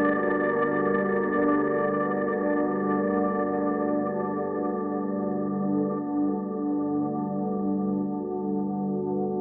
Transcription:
0.00 7.08 G1 medium
0.00 7.07 D2 medium
0.00 9.40 G3 medium
0.00 9.40 D4 medium
0.00 7.09 A#4 medium
0.00 7.12 D5 medium
7.08 9.40 G1 medium
7.08 9.40 D2 medium

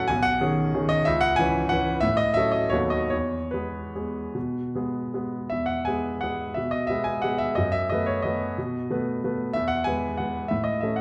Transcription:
0.00 0.12 A2 medium
0.00 0.12 F#3 medium
0.00 0.12 C#4 medium
0.00 0.12 A4 medium
0.00 0.12 F#5 loud
0.00 0.12 A5 loud
0.00 0.12 B5 loud
0.08 0.40 B1 medium
0.08 0.24 G#5 loud
0.23 0.90 F#5 loud
0.40 0.71 D#3 medium
0.40 0.71 C#4 medium
0.40 0.71 G#4 medium
0.74 1.04 D#3 medium
0.74 1.04 C#4 medium
0.74 1.04 G#4 medium
0.89 1.06 D#5 loud
1.05 1.37 C#2 medium
1.05 1.21 E5 loud
1.21 1.37 F#5 loud
1.36 1.68 E3 medium
1.36 1.68 C#4 medium
1.36 1.68 B4 medium
1.36 1.70 G#5 loud
1.69 2.00 E3 medium
1.69 2.01 C#4 medium
1.69 2.01 B4 medium
1.69 2.02 F#5 loud
2.01 2.35 A2 medium
2.01 2.18 E5 loud
2.17 2.35 D#5 loud
2.34 2.70 F#3 medium
2.34 2.70 C#4 medium
2.34 2.70 A4 medium
2.34 2.53 E5 loud
2.52 2.72 D#5 loud
2.69 3.11 D#2 medium
2.69 3.08 F#3 medium
2.69 3.09 B3 medium
2.69 3.09 A4 medium
2.69 2.91 C#5 loud
2.90 3.11 D#5 medium
3.10 3.52 E2 medium
3.10 3.52 C#5 medium
3.51 3.91 G#3 soft
3.51 3.91 B3 soft
3.51 3.92 G#4 medium
3.51 5.32 B4 medium
3.95 4.31 G#3 soft
3.95 4.31 B3 soft
3.95 4.31 G#4 soft
4.35 4.74 B2 medium
4.75 5.10 G#3 soft
4.75 5.10 B3 soft
4.75 5.11 G#4 soft
5.14 5.47 G#3 soft
5.14 5.48 B3 soft
5.14 5.48 G#4 soft
5.50 5.86 E2 medium
5.50 5.67 E5 medium
5.66 5.85 F#5 medium
5.85 6.20 G#3 soft
5.85 6.20 B3 soft
5.85 6.20 G#4 soft
5.85 6.22 G#5 medium
6.21 6.53 G#3 soft
6.21 6.54 B3 soft
6.21 6.54 G#4 medium
6.21 6.55 F#5 medium
6.54 6.89 B2 medium
6.54 6.72 E5 medium
6.71 6.89 D#5 medium
6.87 7.20 G#3 soft
6.87 7.21 B3 soft
6.87 7.21 G#4 medium
6.87 7.05 E5 medium
7.04 7.22 G#5 medium
7.22 7.54 G#3 soft
7.22 7.54 B3 soft
7.22 7.55 G#4 medium
7.22 7.40 F#5 medium
7.38 7.56 E5 medium
7.55 7.90 F#2 medium
7.55 7.73 D#5 medium
7.72 7.90 E5 loud
7.90 8.22 A3 medium
7.90 8.22 B3 medium
7.90 8.22 B4 medium
7.90 8.07 D#5 medium
8.06 8.24 C#5 medium
8.22 8.54 A3 soft
8.22 8.54 B3 medium
8.22 8.55 B4 medium
8.22 9.38 D#5 medium
8.58 8.89 B2 medium
8.90 9.20 A3 medium
8.90 9.21 B3 medium
8.90 9.21 B4 medium
9.24 9.52 A3 medium
9.24 9.52 B3 soft
9.24 9.53 B4 medium
9.53 9.86 E2 medium
9.53 9.69 E5 loud
9.68 9.85 F#5 loud
9.84 10.16 G#3 soft
9.84 10.16 B3 medium
9.84 10.17 B4 medium
9.84 10.18 G#5 loud
10.17 10.48 G#3 soft
10.17 10.48 B3 soft
10.17 10.48 B4 soft
10.17 10.50 F#5 medium
10.48 10.81 A2 medium
10.48 10.65 E5 medium
10.64 10.81 D#5 medium
10.81 11.01 A3 soft
10.81 11.01 C#4 soft
10.81 11.01 A4 soft
10.81 10.98 E5 medium
10.96 11.01 F#5 medium

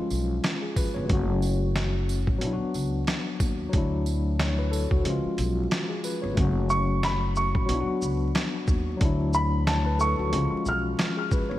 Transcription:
0.00 1.05 F3 medium
0.00 1.07 G#3 medium
0.00 1.08 C#4 medium
0.00 1.09 F4 medium
0.10 0.38 B1 medium
0.10 tambourine soft
0.44 snare loud
0.44 closed hi-hat medium
0.62 0.76 G#4 medium
0.76 0.95 B4 medium
0.76 kick medium
0.76 tambourine medium
0.94 1.07 G1 medium
0.94 1.26 C#5 medium
1.05 2.37 F#3 medium
1.05 2.38 A3 medium
1.09 2.24 F#1 loud
1.09 2.39 C#4 medium
1.09 2.41 F#4 medium
1.09 kick loud
1.09 closed hi-hat medium
1.42 tambourine soft
1.76 snare loud
1.76 closed hi-hat medium
2.09 tambourine medium
2.27 2.39 A1 medium
2.27 kick medium
2.38 2.57 B1 loud
2.38 3.68 F#3 medium
2.38 3.71 B3 medium
2.38 closed hi-hat medium
2.44 3.72 D4 medium
2.44 2.52 E4 medium
2.53 3.77 F#4 medium
2.61 muted upright bass stroke soft
2.74 3.02 C#2 medium
2.74 tambourine soft
3.07 snare loud
3.07 closed hi-hat medium
3.40 3.67 D#2 medium
3.40 kick medium
3.40 tambourine medium
3.69 5.01 F#3 medium
3.69 5.02 A3 medium
3.69 closed hi-hat medium
3.74 4.88 D2 loud
3.74 5.03 D4 medium
3.74 5.05 E4 medium
3.74 kick loud
4.06 tambourine soft
4.39 4.58 C#5 medium
4.39 snare loud
4.39 closed hi-hat medium
4.59 4.72 B4 medium
4.71 4.90 A4 medium
4.71 tambourine medium
4.91 5.03 D2 medium
4.91 5.23 F#4 medium
4.91 kick medium
5.02 5.21 C#2 loud
5.02 6.33 F3 medium
5.02 6.34 G#3 medium
5.02 closed hi-hat medium
5.07 6.36 C#4 medium
5.07 6.37 F4 medium
5.25 muted upright bass stroke soft
5.38 5.65 B1 medium
5.38 closed hi-hat medium
5.38 tambourine soft
5.71 snare loud
5.71 closed hi-hat medium
5.89 6.03 G#4 medium
6.04 6.23 B4 medium
6.04 tambourine medium
6.22 6.35 G1 medium
6.22 6.54 C#5 medium
6.33 7.64 F#3 medium
6.33 7.66 A3 medium
6.37 7.51 F#1 loud
6.37 7.67 C#4 medium
6.37 7.68 F#4 medium
6.37 kick loud
6.37 closed hi-hat medium
6.70 7.00 C#6 medium
6.70 shaker medium
7.03 7.34 B5 medium
7.03 snare loud
7.03 closed hi-hat medium
7.36 7.85 C#6 medium
7.36 shaker medium
7.55 7.66 A1 loud
7.55 kick medium
7.66 7.85 B1 loud
7.66 8.96 F#3 medium
7.66 8.98 B3 medium
7.66 closed hi-hat loud
7.71 8.99 D4 medium
7.71 7.79 E4 medium
7.80 9.04 F#4 medium
7.88 muted upright bass stroke soft
8.02 8.29 C#2 medium
8.02 shaker medium
8.35 snare loud
8.35 closed hi-hat medium
8.68 8.95 D#2 medium
8.68 kick medium
8.68 shaker medium
8.97 10.28 F#3 medium
8.97 10.30 A3 medium
8.97 closed hi-hat medium
9.01 10.15 D2 loud
9.01 10.31 D4 medium
9.01 10.32 E4 medium
9.01 kick loud
9.33 9.64 B5 medium
9.33 shaker medium
9.67 9.86 C#5 medium
9.67 9.97 A5 medium
9.67 snare loud
9.67 closed hi-hat medium
9.86 9.99 B4 medium
9.99 10.18 A4 medium
9.99 10.62 C#6 medium
9.99 shaker medium
10.19 10.31 D2 medium
10.19 10.51 F#4 medium
10.30 10.49 C#2 loud
10.30 11.59 F3 medium
10.30 11.59 G#3 medium
10.30 closed hi-hat medium
10.35 11.59 C#4 medium
10.35 11.59 F4 medium
10.52 muted upright bass stroke medium
10.66 10.93 B1 loud
10.66 11.16 F6 medium
10.66 shaker medium
10.99 snare loud
10.99 closed hi-hat medium
11.17 11.31 G#4 medium
11.31 11.50 B4 medium
11.31 kick medium
11.31 shaker medium
11.49 11.59 G1 medium
11.49 11.59 C#5 medium

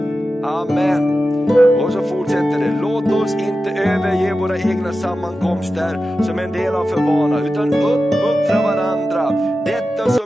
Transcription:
0.00 0.65 D3 medium
0.00 2.29 E3 medium
0.00 1.46 A3 medium
0.00 0.65 A4 soft
0.00 0.68 D5 medium
0.69 2.26 D3 medium
0.69 2.28 D5 medium
1.08 1.49 A4 soft
1.47 1.88 A3 medium
1.47 2.28 B4 loud
1.88 2.66 A3 soft
2.27 3.80 D3 medium
2.27 3.07 A4 medium
2.66 3.05 A3 soft
3.05 4.62 A3 medium
3.05 3.86 G4 medium
3.84 5.39 F#2 medium
3.84 5.79 F#4 medium
4.63 6.17 A3 medium
5.03 6.57 C#4 soft
5.41 6.95 F#2 medium
5.81 6.96 F#4 soft
6.19 6.91 A3 medium
6.58 6.95 A4 medium
6.96 10.02 D3 medium
6.96 7.71 A4 medium
7.36 7.74 D4 soft
7.72 9.29 D4 medium
7.72 8.89 C#5 medium
8.12 8.49 D5 loud
8.49 10.02 A3 medium
8.49 10.05 E5 loud
9.30 10.18 D4 medium
9.66 10.05 C#5 medium
10.05 10.18 B2 medium
10.05 10.18 B4 medium

